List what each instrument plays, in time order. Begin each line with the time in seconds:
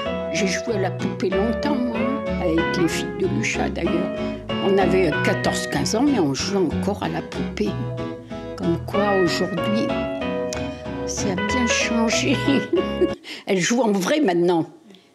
0.05 upright bass E2, steel-string acoustic guitar E3 F#3 B3 F#4 G#4, electric slide guitar E5
0.36 steel-string acoustic guitar E3 F#3 B3 F#4 G#4
0.67 upright bass B1, steel-string acoustic guitar E3 F#3 B3 F#4 G#4
0.99 steel-string acoustic guitar E3 F#3 B3 F#4 G#4
1.31 upright bass D2, steel-string acoustic guitar D3 F#3 A3 D4 F#4, electric slide guitar D5
1.63 upright bass E2, steel-string acoustic guitar D3 F#3 A3 D4 F#4
1.95 upright bass F#2, steel-string acoustic guitar D3 F#3 A3 D4 F#4, electric slide guitar C#5
2.26 upright bass D2, steel-string acoustic guitar D3 F#3 A3 D4 F#4
2.58 upright bass C#2, steel-string acoustic guitar C#3 G#3 B3 F4 G#4, electric slide guitar B4
2.78 hollow-body jazz guitar F3, electric slide guitar G#4
2.90 upright bass G#1, steel-string acoustic guitar C#3 G#3 B3 F4 G#4
3.22 upright bass B1, steel-string acoustic guitar C#3 G#3 B3 F4 G#4
3.53 upright bass C#2, steel-string acoustic guitar C#3 G#3 B3 F4 G#4
3.84 upright bass F#1, steel-string acoustic guitar C#3 E3 A3 C#4 F#4, electric slide guitar D#5
4.16 upright bass G#1, steel-string acoustic guitar C#3 E3 A3 C#4 F#4
4.48 upright bass A1, steel-string acoustic guitar C#3 E3 A3 C#4 F#4, electric slide guitar C#5
4.80 upright bass C#2, steel-string acoustic guitar C#3 E3 A3 C#4 F#4, electric slide guitar E5
5.12 upright bass B1, steel-string acoustic guitar B2 F#3 B3 D#4 F#4, electric slide guitar B4
5.33 hollow-body jazz guitar B3, electric slide guitar D#5
5.43 upright bass D#2, steel-string acoustic guitar B2 F#3 B3 D#4 F#4
5.75 upright bass E2, steel-string acoustic guitar B2 F#3 B3 D#4 F#4
6.06 upright bass F#2, steel-string acoustic guitar B2 F#3 B3 D#4 F#4
6.27 muted upright bass stroke
6.38 upright bass G#2, steel-string acoustic guitar D#3 F#3 B3 D#4 G#4
6.70 upright bass F#2, steel-string acoustic guitar D#3 F#3 B3 D#4 G#4
7.03 upright bass D#2, steel-string acoustic guitar D#3 F#3 B3 D#4 G#4
7.23 muted upright bass stroke
7.34 upright bass C#2, steel-string acoustic guitar D#3 F#3 B3 D#4 G#4
7.66 upright bass B1, steel-string acoustic guitar E3 B3 E4 G#4
7.97 upright bass A1, steel-string acoustic guitar E3 B3 E4 G#4
8.30 upright bass G#1, steel-string acoustic guitar E3 B3 E4 G#4
8.61 upright bass E1, steel-string acoustic guitar E3 B3 E4 G#4
8.93 upright bass F#1, steel-string acoustic guitar C#3 E3 A#3 C#4 F#4, electric slide guitar D#5
9.25 upright bass G#1, steel-string acoustic guitar C#3 E3 A#3 C#4 F#4
9.46 muted upright bass stroke
9.57 upright bass A#1, steel-string acoustic guitar C#3 E3 A#3 C#4 F#4, electric slide guitar C#5
9.89 upright bass C#2, steel-string acoustic guitar C#3 E3 A#3 C#4 F#4, electric slide guitar E5
10.21 upright bass F#2, steel-string acoustic guitar B2 C#3 F#3 B3 D#4 B4, electric slide guitar D#5
10.53 upright bass D#2, steel-string acoustic guitar B2 C#3 F#3 B3 D#4 B4
10.85 upright bass C#2, steel-string acoustic guitar B2 C#3 F#3 B3 D#4 B4
11.17 upright bass F#2, steel-string acoustic guitar B2 C#3 F#3 B3 D#4 B4
11.37 hollow-body jazz guitar G#3, electric slide guitar B4
11.49 upright bass E2, steel-string acoustic guitar E3 G#3 B3 E4 G#4, electric slide guitar B4
11.69 hollow-body jazz guitar A3, electric slide guitar C#5
11.81 upright bass C#2, steel-string acoustic guitar E3 G#3 B3 E4 G#4, electric slide guitar D#5
12.12 upright bass B1, steel-string acoustic guitar E3 G#3 B3 E4 G#4, electric slide guitar E5
12.32 hollow-body jazz guitar G#3, electric slide guitar B4
12.44 upright bass G#1, steel-string acoustic guitar E3 G#3 B3 E4 G#4
12.76 upright bass C#2, steel-string acoustic guitar C#3 G#3 B3 F4 G#4, electric slide guitar C#5
13.08 upright bass B1, steel-string acoustic guitar C#3 G#3 B3 F4 G#4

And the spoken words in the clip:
J'ai joué à la poupée longtemps, moi, avec les filles de Lucha d'ailleurs. On avait 14-15 ans, mais on jouait encore à la poupée. Comme quoi, aujourd'hui, ça a bien changé. Elle joue en vrai maintenant.